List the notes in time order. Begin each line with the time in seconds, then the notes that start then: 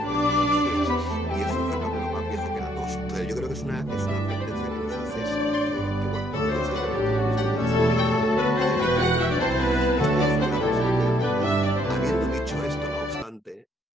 0.06 B1 B3 D4 G4 B4 D5 D6
0.68 E2 C4 C5
0.89 B3 B4 B5
1.08 A3 A4 A5
1.30 G3 G4 A4 E5 G5
1.51 C4 C5 C6
1.71 B3 B4 B5
1.82 A3 A4 A5
1.93 G3 G4 C5 G5
2.14 A3 A4 A5
2.35 G3 G4 G5
2.57 D2 D3 F#3 D4 F#4 D5 F#5
2.75 D3
2.90 D3
2.99 D3
3.06 D3
3.14 D3
3.22 D3
3.31 D3
3.38 D3
3.47 D3
3.54 D3
3.62 D3
3.71 D3
3.78 D3
3.88 G1 G2 G3 B3 D4 B4 D5
4.08 E4 E5
4.29 D4 D5 G5
4.39 C4 C5
4.49 D2 G3 B3 B4 D5
4.69 A3 A4
4.90 B3 B4 G5
5.10 A1 A2 F#3 D4 C5 D5
5.53 C6
5.73 G1 G2 G3 B3 B4
6.14 B5
6.33 D2 D3 F#3 A3 F#4 A4 D5
6.54 C4 C5
6.74 B3 B4 F#5
6.85 A3 A4
6.95 A1 A2 G3 D4 G4
7.16 F#3 F#4
7.37 G3 G4 F#5
7.56 E1 E2 G3 A3 C#4 A4 C#5
7.79 E4
7.98 F#4 G5
8.17 D2 F#3 A5
8.37 B3 B4
8.58 C4 C5 F#5
8.79 E1 E2 E3 B3 B4 G5
9.00 F#4 F#5 G5
9.20 E4 E5 G5
9.30 D4 D5
9.39 C2 C3 E3 C4 E4 C5 A5
9.60 B3 B4 A5
9.80 A5
9.99 D2 D3 F#3 A3 F#4 A4 F#5 A5
10.19 D4 D5 F#5
10.40 C4 C5 F#5
10.50 B3 B4
10.59 B1 B2 G3 A3 E4 A4 D5 G5
10.81 G3 G4 G5
11.00 A3 A4 G5
11.20 G1 G2 G3 B3 D4 B4 D5 G5
11.41 E4 E5 G5
11.63 D4 D5 G5
11.74 C4 C5
11.84 C2 C3 A3 B3 E4 B4 C5 A5
12.06 A3 A4 A5
12.27 C4 C5 A5
12.50 D2 D3 G3 D4 B4 D5 G5
12.70 G5
12.93 G5
13.14 D2 D3 F#3 E4 E5 F#5 A5 E6